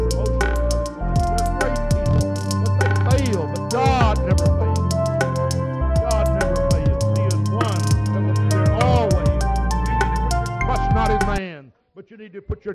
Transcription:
Already playing: detuned saw bass A#1, ambient pad F3, soft synth lead A4, synth texture C6
0.11 ambient pad A#3, soft synth lead C5, closed hi-hat
0.26 closed hi-hat
0.32 ambient pad D4
0.41 soft synth lead D5, cross-stick, closed hi-hat
0.43 cross-stick
0.46 cross-stick
0.48 cross-stick
0.51 cross-stick
0.53 cross-stick, closed hi-hat
0.59 ambient pad A5
0.71 closed hi-hat
0.86 closed hi-hat
1.01 detuned saw bass F1, soft synth lead F5
1.16 kick, closed hi-hat
1.20 closed hi-hat
1.23 closed hi-hat
1.27 closed hi-hat
1.38 closed hi-hat
1.46 closed hi-hat
1.61 detuned saw bass D1, soft synth lead D5, cross-stick, closed hi-hat
1.76 closed hi-hat
1.91 ambient pad C3, kick, closed hi-hat
2.06 kick, closed hi-hat
2.08 kick
2.11 kick
2.13 kick
2.16 kick
2.18 detuned saw bass G2, kick, closed hi-hat
2.34 ambient pad G3, closed hi-hat
2.38 closed hi-hat
2.41 closed hi-hat
2.43 closed hi-hat
2.46 closed hi-hat
2.48 closed hi-hat
2.51 closed hi-hat
2.66 closed hi-hat
2.81 cross-stick, closed hi-hat
2.86 cross-stick
2.91 cross-stick
2.96 cross-stick, closed hi-hat
3.01 cross-stick
3.06 cross-stick
3.11 kick, closed hi-hat
3.18 closed hi-hat
3.26 closed hi-hat
3.33 closed hi-hat
3.56 closed hi-hat
3.71 soft synth lead A#4, closed hi-hat
3.86 kick, closed hi-hat
4.01 detuned saw bass C2, soft synth lead C5, kick, cross-stick
4.16 closed hi-hat
4.31 detuned saw bass F2, soft synth lead D5, kick
4.38 ambient pad F3, closed hi-hat
4.46 ambient pad E4, kick, closed hi-hat
4.61 soft synth lead A4
4.76 closed hi-hat
4.91 soft synth lead E5, closed hi-hat
5.06 closed hi-hat
5.21 soft synth lead C5, cross-stick, closed hi-hat
5.36 closed hi-hat
5.51 closed hi-hat
5.81 detuned saw bass C2, soft synth lead E5
5.96 kick, closed hi-hat
6.11 closed hi-hat
6.26 closed hi-hat
6.41 detuned saw bass D#1, soft synth lead C#5, cross-stick, closed hi-hat
6.56 closed hi-hat
6.71 ambient pad C#3, kick, closed hi-hat
6.86 ambient pad D#4, kick
7.01 detuned saw bass G#2, closed hi-hat
7.16 closed hi-hat
7.31 ambient pad F#3, closed hi-hat
7.45 ambient pad A#4, closed hi-hat
7.61 cross-stick, closed hi-hat
7.65 closed hi-hat
7.68 closed hi-hat
7.72 closed hi-hat
7.76 closed hi-hat
7.80 closed hi-hat
7.83 closed hi-hat
7.87 kick, closed hi-hat
7.91 closed hi-hat
8.06 closed hi-hat
8.36 closed hi-hat
8.51 soft synth lead D#5, closed hi-hat
8.66 kick, closed hi-hat
8.81 detuned saw bass F2, soft synth lead D5, kick, cross-stick, closed hi-hat
8.83 kick
8.86 kick
8.88 kick
8.91 kick
8.93 kick, closed hi-hat
9.11 detuned saw bass A#1, ambient pad A#2, kick, closed hi-hat
9.26 kick, closed hi-hat
9.41 soft synth lead G5, closed hi-hat
9.46 ambient pad F3
9.56 closed hi-hat
9.71 soft synth lead A5, closed hi-hat
9.86 closed hi-hat
10.01 ambient pad A5, cross-stick, closed hi-hat
10.16 ambient pad D4, closed hi-hat
10.31 soft synth lead F5, closed hi-hat
10.46 closed hi-hat
10.61 detuned saw bass F1, soft synth lead G5, claves
10.76 closed hi-hat
10.91 kick
11.06 closed hi-hat
11.21 detuned saw bass D1, cross-stick, closed hi-hat

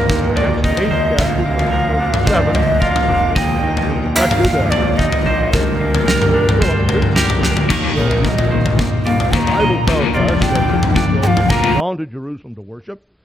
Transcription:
Already playing: clean electric guitar D#2 D#3 A#3 A#4, ambient pad F3 A#3 D#4 A#4, shakuhachi A#4
0.10 picked electric bass D#2, clean electric guitar A#2, kick
0.36 clean electric guitar D#3 D5, shakuhachi D5, floor tom
0.64 clean electric guitar D#4, shakuhachi D#5, kick
0.77 floor tom
0.91 picked electric bass D#2, clean electric guitar A#3 C5
1.18 picked electric bass D2, clean electric guitar A#2, ambient pad D4, shakuhachi F5, kick, floor tom
1.45 picked electric bass D2, clean electric guitar A#3
1.59 floor tom
1.72 clean electric guitar F3 A#4
2.00 clean electric guitar D4
2.14 floor tom, mid tom
2.26 picked electric bass D2, clean electric guitar F3 C5, shakuhachi D5, kick
2.54 clean electric guitar A#3, shakuhachi D#5, floor tom
2.80 clean electric guitar F4 A#4, shakuhachi F5, kick
2.96 floor tom
3.08 picked electric bass F1, clean electric guitar D4
3.35 clean electric guitar D#2 D#5, picked electric bass D#2, ambient pad D#4, shakuhachi G5, kick, floor tom
3.63 picked electric bass D#2, clean electric guitar D#3
3.77 floor tom
3.90 clean electric guitar A#2
4.16 clean electric guitar A#3 A#4, shakuhachi F5
4.31 floor tom, mid tom
4.44 picked electric bass D#2, clean electric guitar A#2, kick
4.70 clean electric guitar D#3 D5, shakuhachi D5, floor tom
4.97 clean electric guitar D#4, shakuhachi D#5, kick
5.12 floor tom
5.26 picked electric bass A#1, clean electric guitar A#3 C5
5.52 picked electric bass D2, clean electric guitar G2, ambient pad F3 D4 G4, shakuhachi A#4, kick, floor tom
5.80 picked electric bass D2, clean electric guitar A#3
5.95 floor tom
6.07 clean electric guitar G3 A#4, snare
6.22 mid tom
6.34 clean electric guitar D4
6.49 floor tom, mid tom
6.62 picked electric bass D2, clean electric guitar G3 C5, kick
6.89 clean electric guitar A#3, floor tom
7.02 mid tom
7.16 clean electric guitar G4 A#4, snare
7.30 floor tom
7.43 picked electric bass D2, clean electric guitar D4, snare
7.57 floor tom
7.69 overdriven electric guitar D#2 A#2 D#3, picked electric bass D#2, clean electric guitar D#2 A#4, ambient pad F3 A#3 D#4 A#4, kick, floor tom, crash
7.97 picked electric bass A#1, overdriven electric guitar D#2 A#2, clean electric guitar D#4, shakuhachi A#4
8.11 floor tom
8.24 overdriven electric guitar D#2 A#2, clean electric guitar A#3, shakuhachi D#5, kick
8.38 floor tom
8.51 overdriven electric guitar D#2 A#2, clean electric guitar D#3 C5
8.66 floor tom, mid tom
8.79 overdriven electric guitar D#2 A#2, clean electric guitar A#3, kick
9.05 overdriven electric guitar D#2 A#2, clean electric guitar A#2 D5, shakuhachi F5, mid tom
9.20 floor tom
9.32 overdriven electric guitar D#2 A#2 D#3, picked electric bass D#2, clean electric guitar D#3, shakuhachi A#5, kick
9.47 floor tom
9.60 picked electric bass C#2, overdriven electric guitar D#2 A#2, clean electric guitar A#2 D#5
9.87 picked electric bass D2, overdriven electric guitar A#2 F3 A#3, clean electric guitar A#2, ambient pad D4, kick, floor tom
10.14 picked electric bass F1, overdriven electric guitar A#2 F3, clean electric guitar F4 D5, shakuhachi D5 D#5
10.28 floor tom
10.41 overdriven electric guitar A#2 F3, clean electric guitar D4, shakuhachi G5, kick
10.55 floor tom
10.69 overdriven electric guitar A#2 F3, clean electric guitar A#3
10.83 floor tom, mid tom
10.95 overdriven electric guitar A#2 F3, clean electric guitar D4 D5, kick
11.23 overdriven electric guitar A#2 F3, clean electric guitar F3, shakuhachi G5, mid tom
11.27 shakuhachi F5
11.37 floor tom
11.50 picked electric bass D2, overdriven electric guitar A#2 F3 A#3, clean electric guitar A#3 A#4, shakuhachi A#5, kick
11.64 floor tom
11.77 overdriven electric guitar A#2, picked electric bass D3

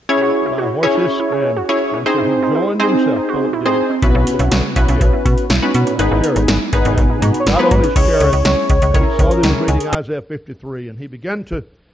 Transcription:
0.09 analog polysynth C#4 E4 G#4 C#5, synth pluck E4
0.21 synth pluck F#4
0.46 synth pluck E4
0.58 synth pluck F#4
0.83 analog polysynth C#4 E4 G#4 C#5, synth pluck E4
0.95 synth pluck C#4
1.20 synth pluck E4
1.32 synth pluck G#4
1.57 synth pluck F#4
1.69 analog polysynth C#4 E4 G#4 C#5, synth pluck E4
1.94 synth pluck C#4
2.06 analog polysynth C4 D#4 G#4 C5, synth pluck D#4
2.18 synth pluck E4
2.43 synth pluck D#4
2.55 synth pluck E4
2.80 analog polysynth C4 D#4 G#4 C5, synth pluck D#4
2.92 synth pluck C4
3.16 synth pluck D#4
3.29 synth pluck F#4
3.53 synth pluck E4
3.66 analog polysynth C4 D#4 G#4 C5, synth pluck D#4
3.90 synth pluck C4
4.02 fm bass B1, analog polysynth B3 C#4 F#4 B4, synth pluck E4, kick, closed hi-hat
4.15 fm bass B1, synth pluck F#4
4.27 closed hi-hat
4.39 fm bass B1, synth pluck E4, closed hi-hat
4.51 fm bass B1, synth pluck F#4, snare, closed hi-hat
4.76 fm bass B1, analog polysynth B3 C#4 F#4 B4, synth pluck E4, kick, closed hi-hat
4.88 fm bass B1, synth pluck C#4, closed hi-hat
5.01 fm bass B1, kick, closed hi-hat
5.13 synth pluck E4
5.25 fm bass B2, synth pluck F#4, kick, closed hi-hat
5.38 closed hi-hat
5.50 fm bass B1, synth pluck E4, snare, closed hi-hat
5.62 analog polysynth B3 C#4 F#4 B4, synth pluck D#4
5.74 fm bass B2, closed hi-hat
5.87 synth pluck C#4, closed hi-hat
5.99 fm bass G#1, analog polysynth B3 D#4 G#4 B4, synth pluck D#4, closed hi-hat
6.11 fm bass G#1, synth pluck E4
6.24 closed hi-hat
6.36 fm bass G#1, synth pluck D#4, closed hi-hat
6.48 fm bass G#1, synth pluck E4, snare, closed hi-hat
6.73 fm bass G#1, analog polysynth B3 D#4 G#4 B4, synth pluck D#4, kick, closed hi-hat
6.85 fm bass G#1, synth pluck B3, closed hi-hat
6.97 fm bass G#1, kick, closed hi-hat
7.10 synth pluck D#4
7.22 fm bass G#2, synth pluck F#4, closed hi-hat
7.34 closed hi-hat
7.40 analog synth lead C#5
7.47 fm bass G#1, synth pluck E4, analog synth lead B4, snare, closed hi-hat
7.59 analog polysynth B3 D#4 G#4 B4, synth pluck D#4
7.71 fm bass G#2, kick, closed hi-hat
7.84 synth pluck C#4, closed hi-hat
7.96 fm bass C#2, analog polysynth C#4 E4 G#4 C#5, analog synth lead C#5, kick, closed hi-hat, crash
8.20 fm bass C#2, closed hi-hat
8.33 fm bass C#2, closed hi-hat
8.45 fm bass C#2, analog synth lead C#5, snare, closed hi-hat
8.69 fm bass C#2, kick, closed hi-hat
8.82 fm bass C#2, closed hi-hat
8.94 fm bass C#2, analog polysynth C#4 E4 G#4 C#5, analog synth lead A#4, kick, closed hi-hat
9.19 fm bass C#2, kick, closed hi-hat
9.31 closed hi-hat
9.43 fm bass C#2, snare, closed hi-hat
9.68 fm bass C#2, analog synth lead G#4, closed hi-hat
9.80 closed hi-hat

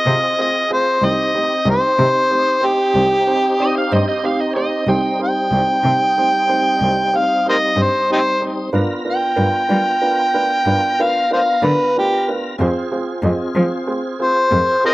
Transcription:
Already playing: tonewheel organ C4 F4 G#4, harmonica D#5
0.06 cello C3, upright piano C4 F4 G#4 C5
0.39 upright piano C4 F4 G#4 C5, harmonica D#5
0.70 upright piano C4 F4 G#4 C5, harmonica C5
1.02 cello C2, upright piano C4 D#4 G4 C5, tonewheel organ C4 D#4 G4, harmonica D#5
1.34 upright piano C4 D#4 G4 C5
1.66 cello C2, upright piano C4 D#4 G4 C5, harmonica C5
1.99 cello C3, upright piano C4 D#4 G4 C5
2.30 upright piano C4 D#4 G4 C5
2.61 upright piano C4 D#4 G4 C5
2.66 harmonica G4
2.95 cello C2, upright piano C4 D#4 G4 C5
3.27 upright piano C4 D#4 G4 C5
3.59 upright piano C4 D#4 G4 D5, electric slide guitar D#5
3.78 electric slide guitar F5
3.92 cello G2, upright piano C4 D#4 G4 C5, electric slide guitar D#5
4.09 electric slide guitar D#5
4.23 upright piano C4 D#4 G4 C5, electric slide guitar F5
4.40 electric slide guitar D#5
4.56 upright piano C4 D#4 G4 C5, electric slide guitar D#5
4.87 cello C2, tonewheel organ G3 C4 D#4, upright piano C4 D#4 G4 C5, electric slide guitar G5
5.19 upright piano C4 D#4 G4 C5
5.24 harmonica G5
5.52 cello C2, upright piano C4 D#4 G4 C5
5.84 cello C3, upright piano C4 D#4 G4 C5
6.17 upright piano C4 D#4 G4 C5
6.49 upright piano C4 D#4 G4 C5
6.80 cello C2, upright piano C4 D#4 G4 C5
7.13 upright piano C4 D#4 G4 C5, harmonica F5
7.46 upright piano C4 D#4 G4 C5, harmonica A#4 C5 D#5
7.76 cello G2, upright piano C4 D#4 G4 C5
7.82 harmonica C5
8.10 upright piano C4 D#4 G4 C5, harmonica D#4 G4 C5
8.42 upright piano C4 D#4 G4 C5
8.73 cello G2, tonewheel organ B3 F4 A#5, upright piano D4 F4 A#4 B4
9.05 upright piano D4 F4 A#4 B4
9.10 harmonica G5
9.36 cello G2, upright piano D4 F4 A#4 B4
9.69 cello G3, upright piano D4 F4 A#4 B4
10.01 upright piano D4 F4 A#4 B4
10.34 upright piano D4 F4 A#4 B4
10.66 cello G2, upright piano D4 F4 A#4 B4
10.99 upright piano D4 F4 A#4 B4, harmonica F5
11.31 upright piano D4 F4 A#4 B4, harmonica C5 F5
11.62 cello D3, upright piano D4 F4 A#4 B4, harmonica B4
11.96 upright piano D4 F4 A#4 B4, harmonica G4
12.28 upright piano D4 F4 A#4 B4
12.58 cello F2, tonewheel organ C4 F4 G#4, upright piano C4 F4 G#4 C5
12.92 upright piano C4 F4 G#4 C5
13.23 cello F2, upright piano C4 F4 G#4 D#5
13.55 cello F3, upright piano C4 F4 G#4 C5
13.87 upright piano C4 F4 G#4 C5
14.20 upright piano C4 F4 G#4 C5, harmonica C5
14.51 cello F2, upright piano C4 F4 G#4 A#4
14.84 upright piano C4 F4 G#4 C5, harmonica A#4 C5 D#5

